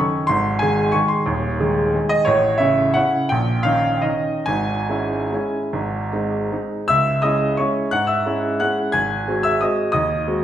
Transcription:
Already playing: D#3 C#4 A4 C#6
0.27 G#1 G#2 C6
0.59 D#3 G#3 G#4 G#5
0.92 D#3 G#3 G#4 C#6
1.08 C6
1.26 D#1 D#2
1.60 D#3 G#3 G#4
1.93 D#3 G#3 G#4
2.09 D#5
2.25 A1 A2 C#5
2.58 C#3 C#4 E4 E5
2.94 C#3 C#4 E4 F#5
3.29 A#1 A#2 G5
3.63 D#3 C#4 D#4 F5
4.02 D#3 C#4 D#4 D#5
4.46 G#1 G#2 G#5
4.89 G#3 C#4 E4
5.33 G#3 C#4 E4
5.73 G#1 G#2
6.13 G#3 C4 D#4
6.52 G#3 C4 D#4
6.88 C#2 E5 E6
7.22 G#3 C#4 E4 D#5 D#6
7.57 G#3 C#4 E4 C#5 C#6
7.91 G#2 F#5 F#6
8.07 E5 E6
8.26 G#3 C#4 E4
8.60 G#3 C#4 E4 F#5 F#6
8.92 G#1 G#5 G#6
9.28 G#3 C4 F#4
9.43 E5 E6
9.61 G#3 C4 F#4 D#5 D#6
9.92 D#2 D#5 D#6
10.28 G#3 C4 F#4

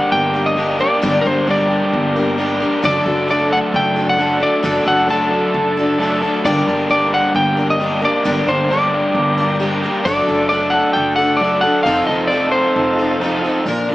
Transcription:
Already playing: G2 D3 G3 A#3 D4 G4 A#4 F#5
0.12 G1 G5
0.33 G3 A#3 D4 A#4
0.46 D#5
0.56 G3 A#3 D4 G4 A#4
0.79 G3 A#3 D4 G4 A#4 D5
1.02 G1 G2 D3 G3 A#3 D4 G4 A#4
1.21 G4 A#4
1.25 G1 G3 A#3 D4 C5
1.47 G2 D3 G3 A#3 D4 G4 A#4 D5
1.69 G3 A#3 D4 G4
1.93 G1
2.16 G3 A#3 D4 A#4
2.38 G3 A#3 D4 G4 A#4
2.60 A#3 D4 G4 A#4
2.64 G3
2.83 F#1 F#3 A3 D4 F#4 A4 D5
3.06 F#1 A3 D4 F#4 A4
3.28 F#3 A3 D4 F#4 A4 D5
3.50 A3 D4 A4 F#5
3.74 F#1 G5
3.96 D4 F#4 A4
4.09 F#5
4.19 F#3 A3 D4 F#4 A4
4.40 A3 D4 F#4 A4 D5
4.63 F#1 F#3 A3 D4 F#4 A4
4.86 F#1 A3 D4 F#4 A4 F#5
5.08 F#3 A3 D4 F#4 A5
5.13 A4
5.30 A3 D4 A4
5.54 F#1
5.77 D4 F#4 A4
5.99 F#3 A3 D4 F#4
6.04 A4
6.22 A3 D4 F#4 A4
6.44 G1 G2 D3 G3 A#3 D4 G4 A#4 D5
6.67 G1 G3 A#3 D4 G4 A#4
6.89 G2 D3 G3 A#3 D4 G4 D5
6.93 A#4
7.12 G3 A#3 D4 G4 F#5
7.35 G1 G5
7.57 G3 A#3 D4 A#4
7.70 D#5
7.80 G3 A#3 D4 G4 A#4
8.02 G3 A#3 D4 G4 A#4 D5
8.24 G1 G2 D3 G3 A#3 D4 G4 A#4
8.47 G1 G3 A#3 D4 G4 A#4 C5
8.69 G2 D3 G3 A#3 D4 G4 D5
8.74 A#4
8.92 G3 A#3 D4 G4
9.15 G1
9.38 G3 A#3 D4 A#4
9.60 G3 A#3 D4 G4 A#4
9.82 A#3 D4 G4 A#4
9.86 G3
10.05 F#1 F#3 A3 D4 F#4 A4 D5
10.28 F#1 A3 D4 F#4 A4
10.49 F#3 A3 D4 D5
10.53 F#4 A4
10.70 D4 A4 F#5
10.75 A3
10.93 F#1 G5
11.16 A4 F#5
11.20 D4 F#4
11.37 F#3 D5
11.41 A3 D4 F#4 A4
11.61 A3 F#4 A4 F#5
11.66 D4
11.83 F1 F3 C4 D#4 F4 A4 F5
11.88 D#4 A4
12.07 F1 D#4 A4 D#5
12.12 C4
12.27 F3 C4 D5
12.32 D#4 A4
12.52 C4 D#4 A4 C5
12.76 F1
12.99 C4 D#4 A4
13.21 F3 C4 D#4 A4
13.44 C4 D#4 A4
13.66 A#1 A#2 D3 F3 A#3 D4 F4 A#4
13.88 D3 D4 A#4

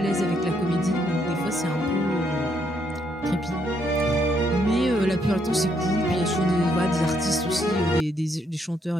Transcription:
Already playing: D#2 A#3 D#5 F#5
0.06 F3 C#4 F4 F5
0.35 F#3 D#4 F#4 F#5
0.49 G#3 F4 G#4 G#5
0.63 F#3 D#4 F#4 F#5
0.92 F3 B3 F4 F5 G#5
1.06 D#3 B3 D#4 D#5
1.21 F3 C#4 F4 F5
1.35 C#3 A#3 C#4 C#5
1.51 D#3 B3 D#4 D#5
1.79 F3 C#4 F4 F5
2.08 D#3 B3 D#4 D#5
3.22 D2 D3 A#3 D4 D5
3.51 F#3 D#4 F#4 F#5
3.65 A#3 F#4 A#4 A#5
3.79 D4 A#4 D5 D6
4.36 A#3 F4 A#4 A#5
4.51 G#3 F4 G#4 G#5
4.64 F#3 D#4 F#4 F#5
4.92 G#3 F4 G#4 G#5
5.21 G#3 F4 G#4 G#5
5.49 D#2 D#3 F#3 D#4 F#4 D#5 F#5
5.76 F#3 D#4 F#4 F#5
6.04 F3 C#4 F4 F5
6.17 G#3 G#4 G#5
6.21 F4 G#4
6.31 F#3 F#4 F#5
6.36 D#4
6.59 D#3 D#4 D#5
6.64 A#3 D#4
7.46 F#3 D#4 F#4 F#5
7.60 G#3 F4 G#4 G#5
7.73 F2 A#3 F4 A#4 D5 G#5 A#5

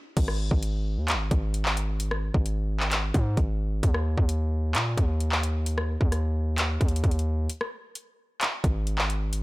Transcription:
0.17 G#1, kick, closed hi-hat, crash
0.28 cross-stick
0.51 G#1, kick
0.63 closed hi-hat
0.97 D#2
1.08 clap, closed hi-hat
1.14 G#1
1.31 G#1, kick, closed hi-hat
1.54 closed hi-hat
1.65 clap
1.77 closed hi-hat
2.00 closed hi-hat
2.11 cross-stick
2.34 G#1, kick
2.46 closed hi-hat
2.80 clap
2.91 clap, closed hi-hat
3.14 G#2, kick, closed hi-hat
3.37 G#1, kick, closed hi-hat
3.83 D#2, kick, closed hi-hat
3.94 cross-stick
4.18 D#2, kick
4.29 closed hi-hat
4.75 A#2, clap, closed hi-hat
4.98 D#2, kick, closed hi-hat
5.20 closed hi-hat
5.32 clap
5.43 closed hi-hat
5.66 closed hi-hat
5.78 cross-stick
6.01 D#2, kick
6.12 cross-stick, closed hi-hat
6.58 clap, closed hi-hat
6.81 D#2, kick, closed hi-hat
6.88 closed hi-hat
6.96 closed hi-hat
7.04 D#2, kick, closed hi-hat
7.11 closed hi-hat
7.19 closed hi-hat
7.50 closed hi-hat
7.61 cross-stick
7.95 closed hi-hat
8.41 clap, closed hi-hat
8.64 G#1, kick, closed hi-hat
8.87 closed hi-hat
8.98 clap
9.10 closed hi-hat
9.33 closed hi-hat

